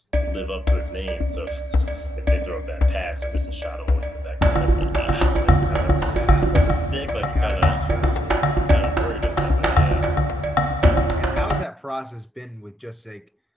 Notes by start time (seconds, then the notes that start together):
0.13 cowbell, djembe bass
0.28 djembe tone
0.40 djembe slap
0.54 djembe slap
0.67 cowbell, djembe slap, djembe bass
0.94 djembe slap
1.08 cowbell
1.20 djembe bass
1.34 djembe tone
1.47 cowbell
1.61 djembe slap
1.74 djembe slap, djembe bass
1.88 cowbell
2.01 djembe slap
2.15 djembe slap
2.27 cowbell, djembe bass
2.42 djembe tone
2.55 djembe slap
2.68 djembe slap
2.81 cowbell, djembe slap, djembe bass
3.08 djembe slap
3.22 cowbell
3.35 djembe bass
3.49 djembe tone
3.62 cowbell
3.76 djembe slap
3.88 djembe slap, djembe bass
4.03 cowbell
4.15 djembe slap
4.28 djembe slap
4.41 bombo rim, bombo low, cowbell, djembe slap, djembe bass, low conga
4.55 bombo rim, high conga, djembe tone
4.68 djembe bass
4.82 djembe tone
4.95 cowbell, djembe slap
5.09 bombo rim, djembe tone, high conga
5.21 djembe slap, high conga, djembe bass
5.35 cowbell, djembe slap, djembe tone
5.48 bombo rim, bombo low, high conga, djembe bass, low conga
5.63 djembe tone
5.75 cowbell, djembe slap, high conga
5.89 bombo rim, djembe tone, high conga, djembe bass
6.02 djembe slap
6.16 cowbell, djembe tone
6.29 bombo rim, djembe slap, high conga, djembe bass
6.42 djembe tone
6.55 bombo rim, bombo low, cowbell, djembe slap, djembe bass, low conga
6.69 bombo rim, djembe tone, high conga
6.95 djembe tone
7.08 cowbell, djembe slap
7.22 bombo rim, djembe slap, high conga
7.36 high conga, djembe bass
7.50 cowbell, djembe slap, djembe tone
7.62 bombo rim, bombo low, djembe slap, high conga, low conga
7.89 cowbell, high conga, djembe tone
8.03 bombo rim, djembe slap, high conga, djembe tone, djembe bass
8.16 djembe slap
8.30 cowbell, djembe slap, high conga
8.43 bombo rim, djembe slap, high conga
8.57 djembe tone
8.69 bombo rim, bombo low, cowbell, djembe slap, low conga, djembe bass
8.84 bombo rim, high conga
8.97 djembe slap
9.10 djembe tone
9.23 cowbell, djembe slap, djembe tone
9.37 bombo rim, djembe slap, high conga
9.50 high conga, djembe bass
9.63 cowbell, djembe slap, djembe tone
9.77 bombo rim, bombo low, high conga, low conga
9.91 djembe tone
10.03 cowbell, djembe slap, high conga
10.17 bombo rim, djembe tone, high conga, djembe bass
10.29 djembe slap
10.44 cowbell, high conga
10.57 bombo rim, djembe slap, high conga
10.71 djembe tone
10.83 bombo rim, bombo low, cowbell, djembe slap, low conga, djembe bass
10.97 bombo rim, djembe tone, high conga
11.10 bombo rim, djembe slap
11.24 djembe slap, djembe tone
11.36 bombo rim, cowbell, djembe slap, djembe tone, high conga
11.50 bombo rim, djembe slap, high conga